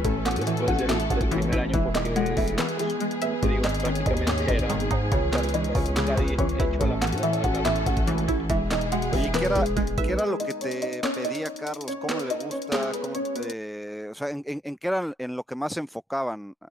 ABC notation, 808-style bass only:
X:1
M:4/4
L:1/16
Q:1/4=142
K:G#phr
V:1 name="808-style bass" clef=bass
A,,,3 A,,3 A,,,4 A,,, A,,,3 A,,,2 | E,,,6 E,,,2 z8 | G,,,6 D,,4 G,,,4 G,,2 | C,,6 C,,4 C,,2 C,,2 C,,2 |
A,,,3 A,,3 A,,,4 A,,,4 A,,,2 | E,,,6 E,,,4 E,,,2 E,,,2 B,,,2 | z16 | z16 |]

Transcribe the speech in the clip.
después del, primer año, porque pues como te digo, prácticamente era un, un, eh, un Caddy hecho a la medida para Carlos. Oye, ¿qué era, ¿qué era lo que te pedía Carlos? ¿Cómo le gusta? Eh, o sea, ¿en, en, qué era en lo que más se enfocaban